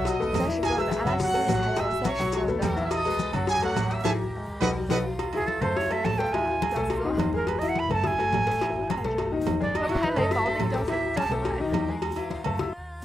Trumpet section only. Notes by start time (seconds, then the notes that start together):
0.08 D#5 D#6
0.65 G#4 G#5
0.78 E5 E6
1.08 E5 E6
1.23 F#4 F#5
1.51 F#4 F#5
1.79 E5 E6
2.07 C#5 C#6
2.36 C#5 C#6
2.85 E5
2.92 D#5 D#6
3.50 G#4 G#5
3.64 F#4 F#5
3.92 E5 E6
4.04 E5 G#5 A5
4.61 B4 D#5 F#5
4.91 B4 D#5 F#5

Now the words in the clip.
三十个的阿拉西，还有三十个的，呃，那个叫做什么来着？要开雷毛那个叫什么？叫什么来着？